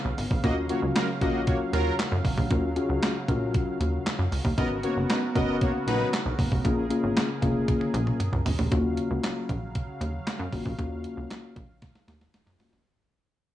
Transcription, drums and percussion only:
0.18 open hi-hat medium
0.31 kick loud
0.44 kick loud
0.44 closed hi-hat medium
0.69 closed hi-hat medium
0.96 snare loud
0.96 clap medium
0.96 closed hi-hat medium
1.21 kick medium
1.21 closed hi-hat medium
1.47 kick loud
1.47 closed hi-hat medium
1.73 closed hi-hat medium
1.99 snare loud
1.99 clap loud
1.99 closed hi-hat medium
2.25 kick medium
2.25 open hi-hat medium
2.38 kick loud
2.51 kick loud
2.51 closed hi-hat medium
2.76 closed hi-hat medium
3.03 snare loud
3.03 clap medium
3.03 closed hi-hat medium
3.28 kick medium
3.28 closed hi-hat medium
3.54 kick loud
3.54 closed hi-hat medium
3.81 closed hi-hat medium
4.06 snare loud
4.06 clap loud
4.06 closed hi-hat medium
4.32 open hi-hat medium
4.45 kick loud
4.58 kick loud
4.58 closed hi-hat medium
4.83 closed hi-hat medium
5.10 snare loud
5.10 clap medium
5.10 closed hi-hat medium
5.36 kick medium
5.36 closed hi-hat medium
5.61 kick loud
5.61 closed hi-hat medium
5.88 closed hi-hat medium
6.13 snare loud
6.13 clap loud
6.13 closed hi-hat medium
6.39 kick medium
6.39 open hi-hat medium
6.52 kick loud
6.65 kick loud
6.65 closed hi-hat medium
6.90 closed hi-hat medium
7.17 snare loud
7.17 clap medium
7.17 closed hi-hat medium
7.42 kick medium
7.42 closed hi-hat medium
7.68 kick loud
7.68 closed hi-hat medium
7.68 high tom medium
7.81 high tom medium
7.94 closed hi-hat medium
7.94 mid tom medium
8.07 mid tom medium
8.20 closed hi-hat medium
8.20 mid tom medium
8.33 mid tom medium
8.46 floor tom loud
8.46 open hi-hat medium
8.59 floor tom loud
8.72 kick loud
8.72 closed hi-hat medium
8.97 closed hi-hat medium
9.23 snare loud
9.23 clap medium
9.23 closed hi-hat medium
9.49 kick medium
9.49 closed hi-hat medium
9.75 kick loud
9.75 closed hi-hat medium
10.01 closed hi-hat medium
10.27 snare loud
10.27 clap loud
10.27 closed hi-hat medium
10.53 kick medium
10.53 open hi-hat medium
10.66 kick medium
10.79 kick loud
10.79 closed hi-hat medium
11.04 closed hi-hat medium
11.30 snare loud
11.30 clap medium
11.30 closed hi-hat medium
11.56 kick medium
11.56 closed hi-hat medium
11.82 kick loud
11.82 snare medium
11.82 closed hi-hat medium
11.95 snare medium
12.08 snare medium
12.08 closed hi-hat medium
12.21 snare medium
12.34 snare medium
12.34 closed hi-hat medium
12.47 snare medium
12.60 snare medium
12.60 open hi-hat medium
12.73 snare medium

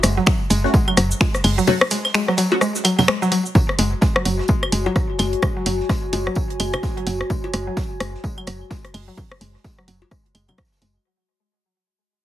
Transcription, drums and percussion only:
0.03 cross-stick soft
0.03 open hi-hat medium
0.03 tambourine medium
0.03 shaker medium
0.26 finger snap medium
0.26 kick loud
0.26 snare loud
0.26 tambourine medium
0.50 open hi-hat medium
0.50 tambourine medium
0.50 shaker soft
0.65 snare medium
0.74 kick loud
0.74 tambourine medium
0.88 claves medium
0.97 cross-stick soft
0.97 open hi-hat medium
0.97 tambourine medium
0.97 shaker soft
1.11 shaker soft
1.21 finger snap medium
1.21 kick loud
1.21 snare loud
1.21 tambourine medium
1.21 cowbell medium
1.34 cross-stick soft
1.34 closed hi-hat soft
1.34 shaker soft
1.44 open hi-hat medium
1.44 claves medium
1.58 shaker soft
1.67 tambourine medium
1.67 low conga loud
1.81 cross-stick medium
1.91 open hi-hat medium
1.91 tambourine medium
1.91 shaker medium
2.05 snare soft
2.05 claves medium
2.14 finger snap loud
2.14 snare loud
2.14 tambourine medium
2.28 cross-stick soft
2.37 snare loud
2.37 open hi-hat medium
2.37 tambourine medium
2.37 shaker soft
2.52 cowbell medium
2.61 cross-stick soft
2.61 tambourine medium
2.61 shaker soft
2.75 snare soft
2.75 shaker medium
2.84 snare loud
2.84 open hi-hat medium
2.84 tambourine medium
2.84 claves medium
2.84 shaker soft
2.98 snare loud
2.98 tambourine medium
2.98 low conga medium
2.98 claves medium
3.08 finger snap medium
3.08 cross-stick medium
3.08 snare loud
3.22 closed hi-hat soft
3.22 shaker soft
3.32 open hi-hat medium
3.32 tambourine medium
3.46 shaker soft
3.55 kick loud
3.55 tambourine medium
3.55 cowbell medium
3.55 low conga medium
3.69 cross-stick soft
3.79 open hi-hat medium
3.79 tambourine medium
4.01 kick loud
4.01 snare loud
4.01 tambourine medium
4.16 cross-stick medium
4.25 open hi-hat medium
4.25 tambourine medium
4.40 snare soft
4.48 kick loud
4.48 tambourine medium
4.63 cross-stick soft
4.63 claves medium
4.72 open hi-hat medium
4.72 tambourine medium
4.86 cowbell medium
4.96 kick loud
4.96 cross-stick soft
4.96 tambourine medium
5.19 snare loud
5.19 open hi-hat medium
5.19 tambourine medium
5.19 claves medium
5.33 closed hi-hat soft
5.42 kick loud
5.42 cross-stick medium
5.42 tambourine medium
5.42 low conga medium
5.66 open hi-hat medium
5.66 tambourine medium
5.80 snare soft
5.89 kick loud
5.89 cross-stick soft
5.89 snare loud
5.89 tambourine medium
6.13 open hi-hat loud
6.13 tambourine medium
6.13 cowbell medium
6.27 cross-stick soft
6.35 kick loud
6.35 tambourine medium
6.50 closed hi-hat soft
6.60 open hi-hat medium
6.60 tambourine medium
6.60 claves medium
6.73 cross-stick medium
6.73 closed hi-hat soft
6.73 low conga medium
6.73 claves medium
6.83 kick loud
6.83 snare loud
6.83 tambourine medium
6.97 closed hi-hat soft
7.06 snare medium
7.06 open hi-hat medium
7.06 tambourine medium
7.21 cross-stick soft
7.30 kick loud
7.30 tambourine medium
7.30 low conga medium
7.44 cowbell medium
7.54 cross-stick soft
7.54 open hi-hat loud
7.54 tambourine medium
7.77 kick loud
7.77 snare loud
7.77 tambourine medium
8.00 cross-stick medium
8.00 open hi-hat medium
8.00 tambourine medium
8.15 snare soft
8.24 kick loud
8.24 tambourine medium
8.38 claves medium
8.47 cross-stick soft
8.47 open hi-hat medium
8.47 tambourine medium
8.71 kick loud
8.71 snare loud
8.71 tambourine medium
8.71 cowbell medium
8.85 cross-stick soft
8.85 closed hi-hat soft
8.94 open hi-hat medium
8.94 claves medium
9.18 kick loud
9.18 tambourine medium
9.18 low conga medium
9.32 cross-stick medium
9.41 open hi-hat medium
9.41 tambourine medium
9.55 snare soft
9.64 kick loud
9.64 snare loud
9.64 tambourine medium
9.79 cross-stick soft
9.88 open hi-hat loud
9.88 tambourine medium
10.02 cowbell medium
10.11 kick loud
10.11 cross-stick soft
10.11 tambourine medium
10.26 closed hi-hat soft
10.35 open hi-hat medium
10.35 tambourine medium
10.35 claves medium
10.48 closed hi-hat soft
10.48 low conga medium
10.48 claves soft
10.58 kick loud
10.58 cross-stick medium
10.58 snare medium
10.58 tambourine medium
10.65 snare medium
10.65 tambourine medium
10.72 snare medium
10.72 tambourine medium
10.77 snare medium
10.77 tambourine medium
10.81 snare soft
10.81 open hi-hat medium
10.81 tambourine medium

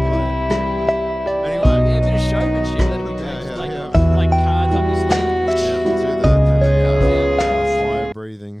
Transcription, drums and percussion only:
0.13 closed hi-hat soft
0.50 cross-stick medium
0.50 closed hi-hat medium
0.88 closed hi-hat soft
1.27 closed hi-hat soft
1.65 kick medium
1.65 closed hi-hat medium
2.02 closed hi-hat soft
2.40 closed hi-hat soft
2.79 kick medium
2.79 cross-stick medium
2.79 closed hi-hat medium
3.18 closed hi-hat soft
3.55 closed hi-hat soft
3.94 kick medium
3.94 closed hi-hat medium
4.33 closed hi-hat soft
4.71 closed hi-hat soft
5.09 snare medium
5.09 closed hi-hat medium
5.47 closed hi-hat soft
5.86 closed hi-hat soft
6.24 kick medium
6.24 closed hi-hat medium
6.63 closed hi-hat medium
7.01 kick medium
7.01 closed hi-hat soft
7.39 snare medium
7.39 closed hi-hat medium
7.76 closed hi-hat soft

